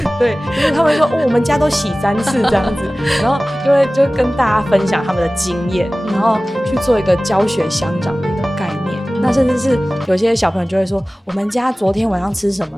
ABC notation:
X:1
M:4/4
L:1/8
Q:1/4=143
K:Gm
V:1 name="Soft synth lead"
a2 z6 | g2 z6 | ^f2 z6 | f2 z4 d c |
a2 z6 | g2 z6 |]
V:2 name="Upright piano"
d2 c B d c B A | d2 c B d c B d | d2 c B d c B A | d2 c B d c A c |
d2 c B d c B A | d2 c B d c B d |]
V:3 name="Clean electric guitar" clef=bass
G,, D, G, B, D G,, D, G, | G,, D, G, B, D G,, D, G, | D, ^F, A, D d D, F, A, | F, G, A, C F F, G, A, |
G,, D, G, B, D G,, D, G, | G,, D, G, B, D G,, D, G, |]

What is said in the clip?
对，就是他们说：“哦，我们家都洗三次这样子。”然后就会就跟大家分享他们的经验，然后去做一个教学相长的一个概念。嗯、那甚至是有些小朋友就会说：“我们家昨天晚上吃什么？